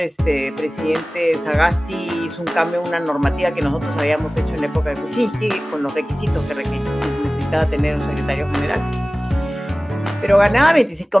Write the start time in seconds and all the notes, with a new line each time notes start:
0.19 A3 C#4 E4 G#4, kick, closed hi-hat
0.40 closed hi-hat
0.57 muted clean electric guitar stroke, closed hi-hat
0.77 F#2 A3 C#4 E4 G#4 B4, closed hi-hat
0.96 clap, closed hi-hat
1.16 closed hi-hat
1.33 A3 C#4 E4 G#4, muted clean electric guitar stroke, closed hi-hat
1.53 F#2 A3 E4 G#4, kick, closed hi-hat
1.71 kick, closed hi-hat
1.91 A3 C#4 E4 G#4, closed hi-hat
2.09 F#2 A3 E4 B4, clap, closed hi-hat
2.30 closed hi-hat
2.47 A3 C#4 E4 G#4, clap, closed hi-hat
2.69 closed hi-hat
2.85 C#4 D4 A4, closed hi-hat
3.06 closed hi-hat
3.22 D3 A3 F#4 C#5, kick, closed hi-hat
3.44 closed hi-hat
3.60 B1, muted clean electric guitar stroke, closed hi-hat
3.81 G#2 A3 C#4 D4 F#4 A4, closed hi-hat
3.99 clap, closed hi-hat
4.20 A1, closed hi-hat
4.36 B1 D3 A3 F#4 C#5, muted clean electric guitar stroke, kick, closed hi-hat
4.57 C#4 D4 A4, closed hi-hat
4.75 kick, closed hi-hat
4.95 A3 C#4 D4 F#4, closed hi-hat
5.13 C#4 D4 A4, closed hi-hat
5.34 B2, closed hi-hat
5.50 A3 C#4 D4 F#4, clap, closed hi-hat
5.72 closed hi-hat
5.89 A3 E4 G#4, closed hi-hat
6.09 F#1, closed hi-hat
6.26 F#1 A3 C#4 E4 G#4, kick, closed hi-hat, crash
6.48 closed hi-hat
6.65 B1, closed hi-hat
6.85 C#2 A3 C#4 E4 B4, closed hi-hat
7.03 clap, closed hi-hat
7.24 E1, closed hi-hat
7.41 F#1 A3 C#4 E4 G#4, closed hi-hat
7.62 kick, closed hi-hat
7.79 C#2 F#4, kick, closed hi-hat
7.99 A3 C#4 E4 G#4, closed hi-hat
8.17 closed hi-hat
8.38 F#1, closed hi-hat
8.55 A3 C#4 E4 G#4, clap, closed hi-hat
8.76 B1, closed hi-hat
8.93 closed hi-hat
9.13 B1, closed hi-hat
9.30 D3 F#3 A3 C#4, kick, closed hi-hat
9.52 closed hi-hat
9.69 E2 D4, closed hi-hat
9.89 G#2 D3 F#3 A3 E4, closed hi-hat
10.07 clap, closed hi-hat
10.28 A1, closed hi-hat
10.44 B1 D3 F#3 A3 C#5, closed hi-hat
10.66 closed hi-hat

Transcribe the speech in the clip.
este, presidente Sagasti hizo un cambio una normativa que nosotros habíamos hecho en la época de Kuczynski, con los requisitos que necesitaba tener un secretario general. Pero ganaba 25